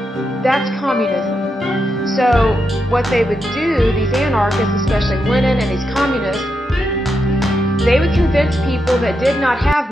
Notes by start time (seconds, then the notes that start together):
Already playing: C3 G3 A#3 C4 D4 G4 A#4 G5
0.13 C3 D#3 G3 C4 D4 G4
0.50 G3 C4 D4 G4 C5
0.88 D5
1.06 G3 C4 D4 G4
1.22 G3 C4 D4 G4
1.42 G3 C4 D4 G4
1.60 C3 D#3 G3 C4 D4 G4
1.95 G3 C4 D4 G4
2.15 G3 C4 D4 G4
2.31 G1 G2 D3 F3 A#3 D4 F4 G4 D5 G5, kick
2.35 A#4
2.68 F3 A#3 D4 G4, tambourine
3.05 G2 D3 F3 A#3 D4 G4, clap
3.41 F3 A#3 D4 G#4, tambourine
3.78 G1 G4, kick
3.96 F3 A#3 D4 G4
4.12 F3 A#3 D4 G4, clap, tambourine
4.33 F3 A#3 D4 G4
4.50 G2 D3 F3 A#3 D4 G4, clap
4.85 C2 C3 G3 C4 D4 D#4 G4 D5 G5, kick, tambourine
4.89 G#4 D5
5.06 G3 C4 D4 G4
5.22 C2 C3 D#3 G3 C4 D4 G4 A#4
5.59 G3 C4 D4 G4, tambourine
5.96 C3 D#3 G3 C4 D4 G4 A#4, clap
6.33 C4 D4 G#4, tambourine
6.70 G4, kick
6.90 G3 C4 D4 G4
7.05 C2 G3 C4 D4 G4, clap, tambourine
7.25 G3 C4 D4 G4
7.42 G2 C3 D#3 G3 C4 D4 G4, clap
7.78 D2 G3 C4 D4 G4 A#4, tambourine
7.98 G3 C4 D4 G4
8.14 D#2 D#3 F3 A#3 D#4 F4 G4 A#4 G5, kick
8.19 D#5
8.51 F3 A#3 F4 G4, tambourine
8.88 D#3 F3 A#3 F4 G4, clap
9.23 F3 A#3 F4 G#4, tambourine
9.61 D#2 G4, kick